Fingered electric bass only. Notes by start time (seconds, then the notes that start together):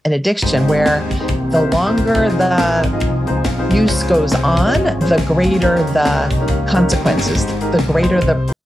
0.42 G#1
0.86 D#2
1.29 C2
1.72 D#1
1.98 E1
2.15 F1
2.59 A#1
2.84 G#1
3.01 C2
3.29 C#2
3.45 B1
3.71 C2
3.89 C#2
4.31 C2
4.75 G#1
5.19 C#2
5.44 D2
5.62 D#2
6.06 C#2
6.31 C2
6.49 C#2
6.92 F#1
7.18 G1
7.35 G#1
7.78 C2
8.04 D#2
8.22 C2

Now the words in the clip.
an addiction where the longer the use goes on, the greater the consequences, the greater the